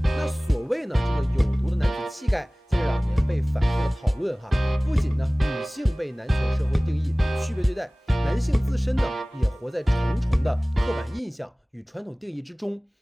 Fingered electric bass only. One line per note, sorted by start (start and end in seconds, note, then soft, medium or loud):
0.00 0.46 D#2 medium
0.95 1.37 A#1 medium
1.39 1.81 C2 medium
2.73 3.15 A#1 loud
3.18 3.60 D2 loud
3.62 3.90 A#1 medium
4.53 4.94 C2 medium
4.96 5.38 D2 medium
6.30 6.72 C2 medium
6.75 7.60 D#2 medium
8.10 8.51 A#1 medium
8.54 8.96 C2 medium
9.88 10.33 A#1 medium
10.33 11.18 D2 medium